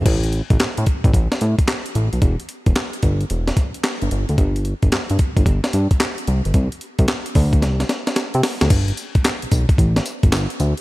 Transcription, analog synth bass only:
X:1
M:4/4
L:1/16
Q:"Swing 16ths" 1/4=111
K:Gmix
V:1 name="Analog synth bass" clef=bass
A,,,3 A,,, z A,, z A,,, A,,, z A,, z3 A,,, B,,, | E,,, z2 E,,, z2 G,,,2 E,,,2 z3 G,,, G,,, D,, | G,,,3 G,,, G,, G,, z G,,, G,,, z G,, z3 C,, G,,, | C,, z2 C,, z2 D,,2 C,,2 z3 C, z D,, |
G,,,2 z B,,, z B,,, B,,, z A,,,2 z G,,, G,,, z D,, z |]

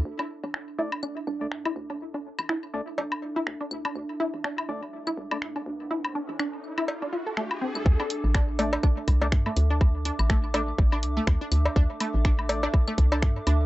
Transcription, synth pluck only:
X:1
M:4/4
L:1/16
Q:"Swing 16ths" 1/4=123
K:Cmix
V:1 name="Synth pluck"
z D z D z2 E z D z D z2 E z D | z D z2 E z D z D z2 E z D z D | z2 E z D z D z2 E z D z D z2 | E z D z D z2 E z D F A A, z C z |
z D z2 D z A, z D z2 D z A, z D | z2 D z A, z D z2 D z A, z D z2 | D z A, z D z2 D z A, z D z2 D z |]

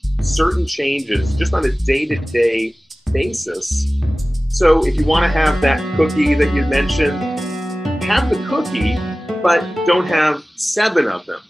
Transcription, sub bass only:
X:1
M:4/4
L:1/16
Q:1/4=94
K:F#m
V:1 name="Sub bass" clef=bass
F,,,3 C,, z3 C,,3 F,,, A,,, z4 | z3 C,, z3 C,,3 E,,,4 F,,,2 | F,,,3 C,, z3 C,,3 F,,, A,,, z4 | z3 C,, z3 C,, z8 |]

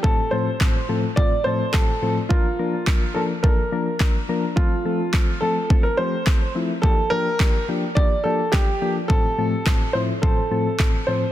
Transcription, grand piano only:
X:1
M:4/4
L:1/16
Q:1/4=106
K:F
V:1 name="Grand piano"
A2 c4 z2 d2 c2 A3 z | F6 A2 B6 z2 | F6 A3 B c4 z2 | A2 B4 z2 d2 A2 G3 z |
A6 c2 A6 c2 |]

